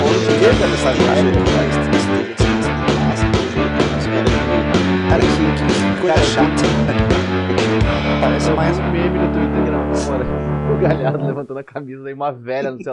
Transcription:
0.04 fingered electric bass A2, overdriven electric guitar A3 E4 A4, snare
0.29 snare
0.41 snare
0.51 fingered electric bass D2, overdriven electric guitar D3 A3 D4, kick, snare, crash
0.98 fingered electric bass F#2, overdriven electric guitar F#3 C#4 F#4, snare, crash
1.34 kick
1.45 fingered electric bass D2, overdriven electric guitar D3 A3 D4, kick, snare, crash
1.92 fingered electric bass G2, overdriven electric guitar G3 D4 G4, snare, crash
2.16 muted overdriven electric guitar stroke, muted fingered electric bass stroke
2.39 fingered electric bass A2, overdriven electric guitar A3 E4 A4, kick, snare, crash
2.62 fingered electric bass D2, overdriven electric guitar D3 A3 D4
2.86 fingered electric bass D2, overdriven electric guitar D3 A3, snare, crash
3.09 fingered electric bass A2, overdriven electric guitar A3 E4 A4
3.22 kick
3.33 muted overdriven electric guitar stroke, muted fingered electric bass stroke, kick, snare, crash
3.56 fingered electric bass D2, overdriven electric guitar D3 A3 D4
3.80 fingered electric bass D2, overdriven electric guitar D3 A3, snare, crash
4.04 fingered electric bass A2, overdriven electric guitar A3 E4 A4
4.27 fingered electric bass D2, overdriven electric guitar D3 A3 D4, kick, snare, crash
4.74 fingered electric bass F#2, overdriven electric guitar F#3 C#4 F#4, snare, crash
5.10 kick
5.21 fingered electric bass D2, overdriven electric guitar D3 A3 D4, kick, snare, crash
5.68 fingered electric bass G2, overdriven electric guitar G3 D4 G4, snare, crash
5.91 muted fingered electric bass stroke, muted overdriven electric guitar stroke
6.16 fingered electric bass A2, overdriven electric guitar A3 E4 A4, kick, snare, crash
6.38 fingered electric bass D2, overdriven electric guitar D3 A3 D4
6.62 fingered electric bass D2, overdriven electric guitar D3 A3, snare, crash
6.87 fingered electric bass A2, overdriven electric guitar A3 E4 A4
6.99 kick
7.10 fingered electric bass F#2, overdriven electric guitar F#3 C#4 F#4, kick, snare, crash
7.56 fingered electric bass A2, overdriven electric guitar A3 E4 A4, snare, crash
7.79 fingered electric bass D2, overdriven electric guitar D3 F#3 A3, kick, crash
7.83 overdriven electric guitar D4

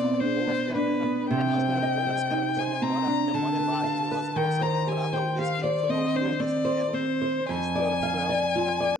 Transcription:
Already playing: nylon-string guitar B2 B3 C4, violin D5
0.21 nylon-string guitar D4, violin C5
0.47 nylon-string guitar B3
0.75 nylon-string guitar D4, violin B4
1.04 nylon-string guitar B3
1.29 nylon-string guitar C3, violin G5
1.57 nylon-string guitar C5
1.82 nylon-string guitar D#5
2.07 nylon-string guitar C5
2.31 nylon-string guitar D#4
2.57 nylon-string guitar C5, violin G#5
2.82 nylon-string guitar C4, violin A#5
3.07 nylon-string guitar D4
3.34 nylon-string guitar D3, violin A5
3.59 nylon-string guitar B4
3.84 nylon-string guitar F5
4.12 nylon-string guitar B4
4.36 nylon-string guitar D#3, violin G5
4.61 nylon-string guitar C5, violin A#5
4.87 nylon-string guitar G4, violin G#5
5.13 nylon-string guitar C5, violin G5
5.39 nylon-string guitar G4, violin F5
5.64 nylon-string guitar C5, violin D5
5.89 nylon-string guitar C4, violin D#5
6.15 nylon-string guitar D4, violin C5
6.40 nylon-string guitar C4, violin D5
6.65 nylon-string guitar C5
6.93 nylon-string guitar C4, violin C5
7.22 nylon-string guitar C5
7.49 nylon-string guitar F2, violin G#5
7.75 nylon-string guitar D5
8.03 nylon-string guitar F5
8.29 nylon-string guitar D5
8.56 nylon-string guitar F4
8.80 nylon-string guitar D5

